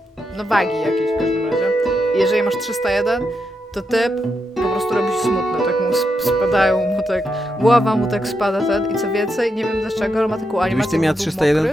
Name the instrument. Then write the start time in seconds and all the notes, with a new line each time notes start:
steel-string acoustic guitar
0.17 E2 D4
0.52 E4 A4
0.85 E4 A4
1.19 E3 E4 A4
1.52 D4 B4
1.85 D4 B4
2.20 E2 D4 B4
2.53 B4
3.21 E3
3.89 B3
4.24 B2
4.56 F#4 A4
4.92 F#4 A4
5.24 B3 F#4 A4
5.58 D4 B4
5.92 D4 B4
6.24 B2 D4 B4
6.59 D#5
7.25 D3
7.60 C3
7.93 B2
8.25 A2 G4
8.60 E4
8.94 G4
9.27 E3 A4
9.63 A4
9.96 A3
10.29 A2 G4
10.63 C5
10.98 A4 D5